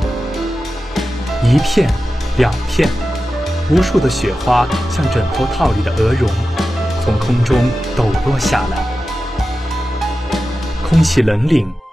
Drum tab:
RD |xxxxxxxxxxxx|xxxxxxxxxxxx|xxxxxxxxxxxx|
SD |---o-----o--|---o--o--o-o|---o-----o--|
BD |o-----o-----|o-----o-----|o-o---o-----|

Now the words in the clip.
一片，两片。无数的雪花像枕头套里的鹅绒，从空中抖落下来。空气冷凛，